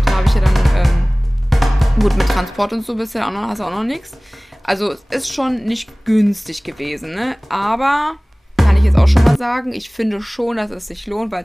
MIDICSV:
0, 0, Header, 1, 3, 480
1, 0, Start_track
1, 0, Tempo, 387097
1, 1048, Time_signature, 4, 2, 24, 8
1, 11599, End_track
2, 0, Start_track
2, 0, Title_t, "808-style bass"
2, 0, Program_c, 0, 38
2, 0, Note_on_c, 0, 28, 104
2, 308, Note_off_c, 0, 28, 0
2, 329, Note_on_c, 0, 28, 107
2, 559, Note_off_c, 0, 28, 0
2, 569, Note_on_c, 0, 28, 108
2, 799, Note_off_c, 0, 28, 0
2, 809, Note_on_c, 0, 28, 107
2, 1039, Note_off_c, 0, 28, 0
2, 1048, Note_on_c, 0, 28, 107
2, 1855, Note_off_c, 0, 28, 0
2, 1889, Note_on_c, 0, 28, 109
2, 2129, Note_on_c, 0, 32, 100
2, 2147, Note_off_c, 0, 28, 0
2, 2242, Note_off_c, 0, 32, 0
2, 2249, Note_on_c, 0, 28, 104
2, 2728, Note_on_c, 0, 32, 103
2, 2747, Note_off_c, 0, 28, 0
2, 2849, Note_on_c, 0, 28, 100
2, 2868, Note_off_c, 0, 32, 0
2, 2963, Note_off_c, 0, 28, 0
2, 10648, Note_on_c, 0, 37, 105
2, 11109, Note_off_c, 0, 37, 0
2, 11128, Note_on_c, 0, 37, 105
2, 11358, Note_off_c, 0, 37, 0
2, 11367, Note_on_c, 0, 37, 105
2, 11483, Note_off_c, 0, 37, 0
2, 11487, Note_on_c, 0, 49, 99
2, 11599, Note_off_c, 0, 49, 0
2, 11599, End_track
3, 0, Start_track
3, 0, Title_t, "Cajon"
3, 89, Note_on_c, 9, 38, 118
3, 213, Note_off_c, 9, 38, 0
3, 329, Note_on_c, 9, 36, 99
3, 453, Note_off_c, 9, 36, 0
3, 568, Note_on_c, 9, 36, 93
3, 629, Note_on_c, 9, 38, 36
3, 689, Note_off_c, 9, 38, 0
3, 689, Note_on_c, 9, 38, 93
3, 692, Note_off_c, 9, 36, 0
3, 748, Note_off_c, 9, 38, 0
3, 748, Note_on_c, 9, 38, 34
3, 809, Note_on_c, 9, 36, 99
3, 872, Note_off_c, 9, 38, 0
3, 933, Note_off_c, 9, 36, 0
3, 1048, Note_on_c, 9, 36, 108
3, 1172, Note_off_c, 9, 36, 0
3, 1533, Note_on_c, 9, 38, 49
3, 1657, Note_off_c, 9, 38, 0
3, 1768, Note_on_c, 9, 38, 38
3, 1889, Note_on_c, 9, 36, 102
3, 1892, Note_off_c, 9, 38, 0
3, 2009, Note_on_c, 9, 38, 122
3, 2013, Note_off_c, 9, 36, 0
3, 2133, Note_off_c, 9, 38, 0
3, 2249, Note_on_c, 9, 36, 96
3, 2373, Note_off_c, 9, 36, 0
3, 2489, Note_on_c, 9, 38, 65
3, 2569, Note_off_c, 9, 38, 0
3, 2569, Note_on_c, 9, 38, 36
3, 2609, Note_off_c, 9, 38, 0
3, 2609, Note_on_c, 9, 38, 69
3, 2649, Note_off_c, 9, 38, 0
3, 2649, Note_on_c, 9, 38, 35
3, 2729, Note_off_c, 9, 38, 0
3, 2729, Note_on_c, 9, 38, 102
3, 2849, Note_off_c, 9, 38, 0
3, 2849, Note_on_c, 9, 38, 102
3, 2968, Note_off_c, 9, 38, 0
3, 2968, Note_on_c, 9, 38, 47
3, 3092, Note_off_c, 9, 38, 0
3, 3202, Note_on_c, 9, 38, 51
3, 3326, Note_off_c, 9, 38, 0
3, 3453, Note_on_c, 9, 38, 45
3, 3577, Note_off_c, 9, 38, 0
3, 3688, Note_on_c, 9, 38, 37
3, 3812, Note_off_c, 9, 38, 0
3, 3926, Note_on_c, 9, 38, 37
3, 4050, Note_off_c, 9, 38, 0
3, 4166, Note_on_c, 9, 38, 42
3, 4290, Note_off_c, 9, 38, 0
3, 4407, Note_on_c, 9, 38, 41
3, 4488, Note_off_c, 9, 38, 0
3, 4488, Note_on_c, 9, 38, 32
3, 4568, Note_off_c, 9, 38, 0
3, 4568, Note_on_c, 9, 38, 24
3, 4650, Note_off_c, 9, 38, 0
3, 4650, Note_on_c, 9, 38, 47
3, 4774, Note_off_c, 9, 38, 0
3, 4887, Note_on_c, 9, 38, 47
3, 5011, Note_off_c, 9, 38, 0
3, 5120, Note_on_c, 9, 38, 51
3, 5244, Note_off_c, 9, 38, 0
3, 5372, Note_on_c, 9, 38, 47
3, 5496, Note_off_c, 9, 38, 0
3, 5606, Note_on_c, 9, 38, 36
3, 5730, Note_off_c, 9, 38, 0
3, 5846, Note_on_c, 9, 38, 38
3, 5970, Note_off_c, 9, 38, 0
3, 6086, Note_on_c, 9, 38, 43
3, 6210, Note_off_c, 9, 38, 0
3, 6328, Note_on_c, 9, 38, 41
3, 6407, Note_off_c, 9, 38, 0
3, 6407, Note_on_c, 9, 38, 31
3, 6488, Note_off_c, 9, 38, 0
3, 6488, Note_on_c, 9, 38, 23
3, 6570, Note_off_c, 9, 38, 0
3, 6570, Note_on_c, 9, 38, 47
3, 6694, Note_off_c, 9, 38, 0
3, 6807, Note_on_c, 9, 38, 47
3, 6931, Note_off_c, 9, 38, 0
3, 7042, Note_on_c, 9, 38, 51
3, 7166, Note_off_c, 9, 38, 0
3, 7293, Note_on_c, 9, 38, 46
3, 7417, Note_off_c, 9, 38, 0
3, 7527, Note_on_c, 9, 38, 38
3, 7651, Note_off_c, 9, 38, 0
3, 7766, Note_on_c, 9, 38, 37
3, 7890, Note_off_c, 9, 38, 0
3, 8007, Note_on_c, 9, 38, 43
3, 8131, Note_off_c, 9, 38, 0
3, 8250, Note_on_c, 9, 38, 42
3, 8329, Note_off_c, 9, 38, 0
3, 8329, Note_on_c, 9, 38, 33
3, 8409, Note_off_c, 9, 38, 0
3, 8409, Note_on_c, 9, 38, 23
3, 8492, Note_off_c, 9, 38, 0
3, 8492, Note_on_c, 9, 38, 49
3, 8616, Note_off_c, 9, 38, 0
3, 8729, Note_on_c, 9, 38, 47
3, 8853, Note_off_c, 9, 38, 0
3, 8963, Note_on_c, 9, 38, 51
3, 9087, Note_off_c, 9, 38, 0
3, 9213, Note_on_c, 9, 38, 46
3, 9337, Note_off_c, 9, 38, 0
3, 9448, Note_on_c, 9, 38, 36
3, 9572, Note_off_c, 9, 38, 0
3, 10648, Note_on_c, 9, 36, 110
3, 10772, Note_off_c, 9, 36, 0
3, 11131, Note_on_c, 9, 38, 47
3, 11255, Note_off_c, 9, 38, 0
3, 11367, Note_on_c, 9, 36, 98
3, 11487, Note_off_c, 9, 36, 0
3, 11487, Note_on_c, 9, 36, 102
3, 11599, Note_off_c, 9, 36, 0
3, 11599, End_track
0, 0, End_of_file